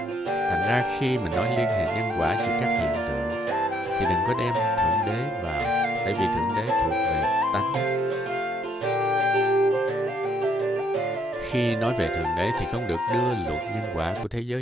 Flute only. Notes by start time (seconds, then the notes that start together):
0.26 G5
1.36 F5
1.56 E5
1.90 F5
2.10 G5
2.44 F5
2.62 F5
2.80 E5
2.97 D5
3.51 A5
3.71 G5
3.89 G5
4.06 A5
4.26 A#5
4.35 C6
4.48 A#5
4.59 A5
4.77 A5
5.03 G5
5.10 F5
5.45 F5
5.65 G5
5.84 F5
6.17 A5
6.37 A#5
6.53 A#5
6.69 A5
6.90 G5
7.23 A5
7.43 C6
7.75 F5
8.28 F5
8.83 G5
9.72 C5
9.90 D5
10.08 F5
10.25 G5
10.44 E5
10.61 D5
10.80 G5
10.97 F5
11.16 E5
11.33 D5
11.51 D5
11.87 E5
12.05 F5
12.24 A5
12.42 A#5
12.58 G5
12.78 F5
12.94 A#5
13.11 A5
13.31 G5
13.48 F5
13.65 F5
13.94 F5
14.00 E5
14.17 G5